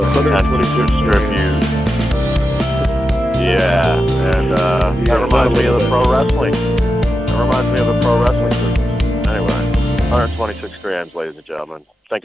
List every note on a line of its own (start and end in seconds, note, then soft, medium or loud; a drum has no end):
0.00 0.13 F3 soft
0.00 0.11 A3 medium
0.00 0.13 A3 medium
0.00 0.11 A#3 medium
0.00 0.15 A#3 medium
0.00 0.14 D4 medium
0.00 0.19 D4 medium
0.00 0.20 F4 medium
0.00 0.14 A4 medium
0.00 1.86 D6 loud
0.14 0.34 D2 loud
0.14 0.37 D3 medium
0.14 0.38 F3 medium
0.14 0.38 A3 medium
0.14 2.07 C4 medium
0.14 0.38 C4 medium
0.14 2.07 D4 medium
0.14 0.39 D4 medium
0.14 2.08 F4 medium
0.14 2.08 A4 medium
0.14 0.39 A4 medium
0.14 closed hi-hat loud
0.38 0.59 D2 loud
0.38 0.75 D3 medium
0.38 0.76 F3 medium
0.38 1.11 A3 medium
0.38 0.76 C4 medium
0.38 0.76 D4 medium
0.38 0.74 A4 medium
0.38 kick medium
0.38 closed hi-hat medium
0.63 0.84 D2 medium
0.63 1.36 F4 medium
0.63 snare loud
0.63 closed hi-hat loud
0.75 1.01 C4 medium
0.75 1.00 D4 medium
0.75 1.00 A4 medium
0.88 1.18 D2 loud
0.88 1.85 C4 medium
0.88 kick medium
0.88 closed hi-hat medium
1.01 1.39 D3 medium
1.01 1.36 F3 medium
1.01 1.37 C4 medium
1.01 1.38 D4 medium
1.01 1.38 A4 medium
1.12 1.60 A3 medium
1.12 kick loud
1.12 snare medium
1.37 1.57 D2 loud
1.37 1.74 F3 medium
1.37 1.75 C4 medium
1.37 1.73 D4 medium
1.37 2.11 F4 medium
1.41 1.71 A4 medium
1.61 1.82 D2 loud
1.61 2.16 A3 medium
1.61 snare loud
1.72 2.11 C4 medium
1.72 2.11 D4 medium
1.72 2.10 A4 medium
1.86 2.06 A#1 medium
1.86 2.35 C4 medium
1.86 snare loud
1.99 snare loud
2.10 2.31 C2 medium
2.10 4.07 E3 medium
2.10 2.47 G3 medium
2.10 2.48 A#3 medium
2.10 4.04 C4 medium
2.10 4.04 E4 medium
2.10 2.49 E4 medium
2.10 2.59 G4 medium
2.10 4.04 A#4 medium
2.10 2.46 A#4 medium
2.10 2.62 D5 loud
2.10 kick loud
2.10 crash medium
2.35 2.56 C2 medium
2.35 3.08 C4 medium
2.35 kick medium
2.35 closed hi-hat medium
2.48 2.84 A#3 soft
2.48 2.86 E4 soft
2.48 2.85 A#4 medium
2.60 2.81 C2 medium
2.60 3.33 G4 medium
2.60 3.10 E5 loud
2.60 snare loud
2.60 closed hi-hat medium
2.84 3.15 C2 loud
2.84 3.07 G3 medium
2.84 4.82 A#3 medium
2.84 3.09 A#3 medium
2.84 3.10 E4 medium
2.84 3.11 A#4 medium
2.84 kick medium
2.84 closed hi-hat medium
3.09 3.46 G3 medium
3.09 3.47 A#3 medium
3.09 3.57 C4 medium
3.09 3.46 E4 medium
3.09 3.45 A#4 medium
3.09 3.48 E5 loud
3.09 kick medium
3.09 closed hi-hat medium
3.34 3.54 C2 medium
3.34 3.82 G4 medium
3.34 closed hi-hat medium
3.46 3.83 A#3 soft
3.46 3.84 E4 soft
3.46 3.83 A#4 medium
3.46 3.59 F5 medium
3.57 4.32 C4 medium
3.57 3.68 E5 medium
3.57 snare loud
3.57 closed hi-hat loud
3.66 3.76 D5 medium
3.75 3.87 E5 medium
3.83 4.04 A#1 medium
3.83 4.07 G3 medium
3.83 4.08 A#3 medium
3.83 4.09 E4 medium
3.83 4.07 G4 medium
3.83 4.83 G4 medium
3.83 4.10 A#4 medium
3.83 closed hi-hat medium
4.07 4.28 C2 medium
4.07 6.05 E3 medium
4.07 4.45 G3 medium
4.07 4.46 A#3 medium
4.07 5.28 C4 medium
4.07 5.29 E4 medium
4.07 4.46 E4 medium
4.07 4.56 G4 medium
4.07 5.29 A#4 medium
4.07 closed hi-hat medium
4.12 4.43 A#4 medium
4.33 4.53 C2 medium
4.33 5.05 C4 medium
4.33 kick medium
4.33 closed hi-hat medium
4.45 4.81 A#3 medium
4.45 4.82 E4 medium
4.45 4.82 A#4 medium
4.56 4.77 C2 medium
4.56 5.30 G4 medium
4.56 snare loud
4.56 closed hi-hat medium
4.81 5.12 C2 medium
4.81 5.04 G3 medium
4.81 6.78 A#3 medium
4.81 5.06 A#3 medium
4.81 5.07 E4 medium
4.81 5.08 A#4 medium
4.81 kick medium
4.81 closed hi-hat medium
5.05 5.43 G3 medium
5.05 5.44 A#3 medium
5.05 5.54 C4 medium
5.05 5.42 E4 medium
5.05 5.41 A#4 medium
5.05 kick medium
5.05 closed hi-hat medium
5.30 5.51 C2 loud
5.30 6.05 C4 medium
5.30 6.05 E4 medium
5.30 5.80 G4 medium
5.30 6.05 A#4 medium
5.30 kick medium
5.30 closed hi-hat medium
5.42 5.79 A#3 medium
5.42 5.80 E4 medium
5.42 5.80 A#4 medium
5.55 5.75 C2 medium
5.55 6.10 C4 medium
5.55 snare loud
5.55 closed hi-hat loud
5.79 6.00 A1 medium
5.79 6.04 G3 medium
5.79 6.05 A#3 medium
5.79 6.05 E4 medium
5.79 6.05 G4 medium
5.79 6.06 A#4 medium
5.79 closed hi-hat medium
6.04 6.25 A#1 loud
6.04 8.01 F3 medium
6.04 7.97 A#3 medium
6.04 6.42 A#3 medium
6.04 7.98 D4 medium
6.04 6.42 D4 medium
6.04 6.53 F4 medium
6.04 7.98 A4 medium
6.04 6.55 A4 loud
6.04 6.41 A4 medium
6.04 kick loud
6.04 closed hi-hat medium
6.29 6.50 A#1 medium
6.29 7.02 D4 medium
6.29 kick medium
6.29 closed hi-hat medium
6.42 6.77 F3 soft
6.42 6.78 A#3 soft
6.42 6.79 D4 medium
6.42 6.79 A4 medium
6.53 6.74 A#1 loud
6.53 7.27 F4 medium
6.53 6.81 A#4 loud
6.53 snare loud
6.53 closed hi-hat medium
6.77 7.09 A#1 medium
6.77 7.02 F3 medium
6.77 8.76 A3 medium
6.77 7.03 A#3 medium
6.77 7.04 D4 medium
6.77 7.04 A4 medium
6.77 kick medium
6.77 closed hi-hat medium
6.82 7.05 A4 medium
7.02 7.40 F3 medium
7.02 7.41 A#3 medium
7.02 7.51 D4 medium
7.02 7.40 D4 medium
7.02 9.49 D5 loud
7.02 kick medium
7.02 closed hi-hat medium
7.06 7.38 A4 medium
7.27 7.48 A#1 loud
7.27 7.76 F4 medium
7.27 closed hi-hat medium
7.40 7.74 F3 soft
7.40 7.76 A#3 soft
7.40 7.77 D4 medium
7.40 7.77 A4 medium
7.52 7.73 A#1 loud
7.52 8.26 D4 medium
7.52 snare loud
7.52 closed hi-hat loud
7.76 7.98 A1 medium
7.76 8.00 F3 medium
7.76 8.01 A#3 medium
7.76 8.02 D4 medium
7.76 8.01 F4 medium
7.76 8.03 A4 medium
7.76 closed hi-hat medium
8.00 8.22 A#1 loud
8.00 8.38 F3 medium
8.00 10.69 F3 medium
8.00 9.94 A#3 medium
8.00 8.38 A#3 medium
8.00 9.94 D4 medium
8.00 8.37 D4 medium
8.00 8.51 F4 medium
8.00 9.95 A4 medium
8.00 8.35 A4 medium
8.00 closed hi-hat medium
8.26 8.47 A#1 medium
8.26 9.00 D4 medium
8.26 kick medium
8.26 closed hi-hat medium
8.37 8.73 F3 medium
8.37 8.74 A#3 medium
8.37 8.74 D4 medium
8.37 8.75 A4 medium
8.51 8.71 A#1 medium
8.51 9.25 F4 medium
8.51 snare loud
8.51 closed hi-hat medium
8.74 9.06 A#1 medium
8.74 8.97 F3 medium
8.74 9.97 A3 medium
8.74 8.98 A#3 medium
8.74 8.99 D4 medium
8.74 9.00 A4 medium
8.74 kick medium
8.74 closed hi-hat medium
8.98 9.36 F3 medium
8.98 9.37 A#3 medium
8.98 9.36 D4 medium
8.98 9.49 D4 medium
8.98 9.34 A4 medium
8.98 kick medium
8.98 closed hi-hat medium
9.24 9.45 A#1 loud
9.24 9.74 F4 medium
9.24 kick medium
9.24 closed hi-hat medium
9.35 9.71 F3 medium
9.35 9.72 A#3 medium
9.35 9.73 D4 medium
9.35 9.73 A4 medium
9.48 9.69 A#1 medium
9.48 9.99 D4 medium
9.48 snare loud
9.48 closed hi-hat loud
9.72 9.94 C2 medium
9.72 9.97 F3 medium
9.72 9.98 A#3 medium
9.72 9.98 D4 medium
9.72 10.00 F4 medium
9.72 9.99 A4 medium
9.72 kick medium
9.72 open hi-hat medium
9.98 10.21 D2 loud
9.98 10.18 D3 medium
9.98 10.18 F3 medium
9.98 10.18 A3 medium
9.98 10.21 C4 medium
9.98 10.18 C4 medium
9.98 10.19 C4 medium
9.98 10.21 D4 medium
9.98 10.19 D4 medium
9.98 10.22 F4 medium
9.98 10.19 F4 medium
9.98 10.19 A4 medium
9.98 kick loud
9.98 floor tom loud
9.98 open hi-hat medium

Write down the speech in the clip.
uh, 126 distribute. grams. Yeah, and uh Yeah, that reminds me of the bit. pro wrestling. That reminds me of the pro wrestling business. Anyway, 126 grams, ladies and gentlemen. Think